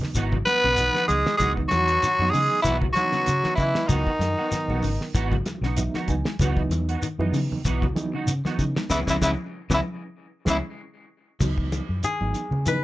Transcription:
Already playing: E3 F#3 B3 D#4
0.01 snare, low conga
0.15 G#1 E3 B3 D#4 F#4, kick, closed hi-hat, shekere
0.32 F#3, kick, low conga
0.46 B3 B4, closed hi-hat, high conga, shekere
0.64 B1 C#3 B3 D#4 F#4
0.77 E3 F#3 B3 D#4, closed hi-hat, shekere
0.94 D#3 B3 D#4 F#4, snare, high conga
1.07 C#2 E3 F#3 G#3 B3 D#4 G#4, closed hi-hat, high conga, shekere
1.26 G#3, snare
1.38 C#2 E3 F#3 G#3 B3 D#4 F#4 G#4, kick, closed hi-hat, low conga, shekere
1.42 D#4
1.56 E3 F#3 B3 D#4, kick
1.68 E2 F#3 F#4, snare, closed hi-hat, high conga, shekere
1.73 E3
1.88 B3 D#4 F#4, closed hi-hat
2.02 D#3, closed hi-hat, shekere
2.19 F#2 E3 F#3 B3 D#4 F#4, high conga
2.30 C#3 G#3 G#4, open hi-hat
2.34 C#3, shekere
2.62 B1 E3 B3 D#4 E4 F#4, kick, closed hi-hat, shekere
2.82 F#3, kick, low conga
2.93 E3 F#3 F#4, closed hi-hat, high conga, shekere
2.98 B3 D#4
3.12 C#3 B3 F#4, snare
3.26 C#3, closed hi-hat, shekere
3.44 D#3 B3 D#4 F#4, snare, high conga
3.55 C#3 E3 F#3 B3 E4, kick, closed hi-hat, shekere
3.59 D#5
3.75 G#3, snare
3.88 C#2 D#3 E3 F#3 B3 D#4 F#4, kick, closed hi-hat, low conga, shekere
4.07 kick
4.19 F#2 D#3, snare, closed hi-hat, high conga, shekere
4.38 B3 D#4 F#4
4.51 D#3 F#3 B3 D#4, muted fingered electric bass stroke, snare, closed hi-hat, shekere
4.68 B1 B3 D#4 F#4, high conga
4.83 G#1 C#3, open hi-hat, shekere
5.01 snare
5.14 G#1 E3 B3 D#4 F#4, kick, closed hi-hat, shekere
5.32 F#3, kick, low conga
5.46 snare, closed hi-hat, high conga, shekere
5.61 B1 C#3 B3 D#4 F#4, snare
5.76 E3 F#3 B3 D#4 E5, closed hi-hat, shekere
5.94 D#3 B3 D#4 F#4 F#5, snare, high conga
6.08 C#2 E3 F#3 B3 D#4 G#5, kick, closed hi-hat, high conga, shekere
6.25 G#3, snare
6.39 C#2 E3 F#3 B3 D#4 F#4, kick, closed hi-hat, low conga, shekere
6.56 E3 F#3 B3 D#4, kick
6.69 E2 E3, closed hi-hat, high conga, shekere
6.89 B3 D#4 F#4, closed hi-hat
7.02 D#3, closed hi-hat, shekere
7.19 F#2 E3 F#3 B3 D#4, muted clean electric guitar stroke, high conga
7.32 C#3, open hi-hat, shekere
7.52 low conga
7.65 B1 E3 B3 D#4 F#4, kick, closed hi-hat, shekere
7.82 F#3, kick, low conga
7.95 E3 F#3 B3 D#4, closed hi-hat, high conga, shekere
8.13 C#3 B3 D#4 F#4
8.27 C#3, closed hi-hat, shekere
8.45 D#3 B3 D#4 F#4, snare, high conga
8.57 C#3 E3 F#3 B3 D#4, kick, closed hi-hat, shekere
8.76 G#3, snare
8.90 C#2 C#3 E3 G#3 B3 C#4 E4, kick, snare, high conga, shekere
9.07 C#2 C#3 E3 G#3 B3 C#4 E4, kick, snare, high conga, shekere
9.22 C#2 C#3 E3 G#3 B3 C#4 E4, kick, snare, high conga, shekere
9.70 C#2 C#3 E3 G#3 B3 C#4 E4, kick, snare, high conga, shekere
9.74 E4
10.45 C#2 C#3 E3 G#3 B3 C#4 E4, kick, snare, high conga, shekere
10.50 E4
11.40 C#2 E3 F#3 B3 D#4, kick, snare, crash, low conga, shekere
11.58 kick
11.72 E3, closed hi-hat, high conga, shekere
11.89 F#2
12.03 D#3 G#4, closed hi-hat, shekere
12.21 G#1 E3 F#3 B3 D#4, high conga
12.34 muted fingered electric bass stroke, muted clean electric guitar stroke, closed hi-hat, shekere
12.51 C#3, low conga
12.66 E3 F#3 B3 D#4 B4, closed hi-hat, high conga, shekere

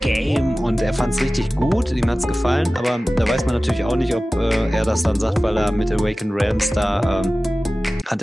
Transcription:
Already playing: C5
0.05 F1, kick
0.15 closed hi-hat
0.26 C3
0.36 D1 E4, kick, closed hi-hat
0.57 F4, closed hi-hat
0.67 F1
0.78 E4, closed hi-hat
0.98 D1 G#4, closed hi-hat
1.19 clap, closed hi-hat
1.40 A4
1.51 A1, closed hi-hat
1.61 D1 A4
1.72 D2, kick
1.82 closed hi-hat
1.92 F1
2.03 D1 F4, kick, closed hi-hat
2.23 A1 G#4
2.34 closed hi-hat
2.44 F2 F4
2.65 A4, closed hi-hat
2.76 cross-stick
2.86 clap, closed hi-hat
3.07 D1 B4, closed hi-hat
3.17 D1, kick
3.28 C5, clap
3.38 D2, kick, cross-stick
3.49 closed hi-hat
3.69 A1 E4, kick, closed hi-hat
3.90 F4, closed hi-hat
4.11 E4, closed hi-hat
4.32 A1 G#4, closed hi-hat
4.53 clap, closed hi-hat
4.73 A4
4.84 E2, closed hi-hat
4.94 A4
5.05 A1, kick
5.15 closed hi-hat
5.26 A2
5.36 F1 F4, kick, closed hi-hat
5.56 F1 G#4
5.67 closed hi-hat
5.78 F4
5.98 E1 A4, closed hi-hat
6.19 closed hi-hat
6.40 F2 B4, kick, closed hi-hat
6.51 F1, kick
6.61 C5, clap
6.72 F1, kick
6.82 closed hi-hat
6.92 C3
7.03 D1 E4, kick, closed hi-hat
7.23 F4, closed hi-hat
7.34 F1
7.45 E4, closed hi-hat
7.65 D1 G#4, closed hi-hat
7.86 clap, closed hi-hat

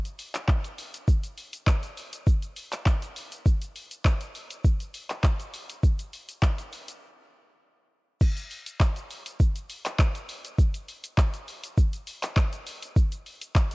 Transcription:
0.05 closed hi-hat, shaker
0.19 open hi-hat, shaker
0.35 clap, closed hi-hat, shaker
0.48 kick, clap, shaker
0.65 closed hi-hat, shaker
0.78 open hi-hat, shaker
0.94 closed hi-hat, shaker
1.08 kick, shaker
1.24 closed hi-hat, shaker
1.38 open hi-hat, shaker
1.53 closed hi-hat, shaker
1.67 kick, clap, shaker
1.83 closed hi-hat, shaker
1.97 open hi-hat, shaker
2.13 closed hi-hat, shaker
2.27 kick, shaker
2.42 closed hi-hat, shaker
2.56 open hi-hat, shaker
2.72 clap, closed hi-hat, shaker
2.86 kick, clap, shaker
3.02 closed hi-hat, shaker
3.16 open hi-hat, shaker
3.32 closed hi-hat, shaker
3.46 kick, shaker
3.61 closed hi-hat, shaker
3.76 open hi-hat, shaker
3.91 closed hi-hat, shaker
4.05 kick, clap, shaker
4.21 closed hi-hat, shaker
4.35 open hi-hat, shaker
4.50 closed hi-hat, shaker
4.64 kick, shaker
4.80 closed hi-hat, shaker
4.94 open hi-hat, shaker
5.10 clap, closed hi-hat, shaker
5.24 kick, clap, shaker
5.40 closed hi-hat, shaker
5.54 open hi-hat, shaker
5.69 closed hi-hat, shaker
5.83 kick, shaker
5.99 closed hi-hat, shaker
6.13 open hi-hat, shaker
6.29 closed hi-hat, shaker
6.43 kick, clap, shaker
6.58 closed hi-hat, shaker
6.72 open hi-hat, shaker
6.88 closed hi-hat, shaker
8.21 kick, crash, shaker
8.37 closed hi-hat, shaker
8.51 open hi-hat, shaker
8.66 closed hi-hat, shaker
8.80 kick, clap, shaker
8.96 closed hi-hat, shaker
9.10 open hi-hat, shaker
9.26 closed hi-hat, shaker
9.40 kick, shaker
9.56 closed hi-hat, shaker
9.69 open hi-hat, shaker
9.85 clap, closed hi-hat, shaker
9.99 kick, clap, shaker
10.15 closed hi-hat, shaker
10.29 open hi-hat, shaker
10.45 closed hi-hat, shaker
10.59 kick, shaker
10.74 closed hi-hat, shaker
10.88 open hi-hat, shaker
11.04 closed hi-hat, shaker
11.18 kick, clap, shaker
11.34 closed hi-hat, shaker
11.48 open hi-hat, shaker
11.63 closed hi-hat, shaker
11.77 kick, shaker
11.93 closed hi-hat, shaker
12.07 open hi-hat, shaker
12.23 clap, closed hi-hat, shaker
12.37 kick, clap, shaker
12.53 closed hi-hat, shaker
12.67 open hi-hat, shaker
12.82 closed hi-hat, shaker
12.96 kick, shaker
13.12 closed hi-hat, shaker
13.26 open hi-hat, shaker
13.42 closed hi-hat, shaker
13.56 kick, clap, shaker

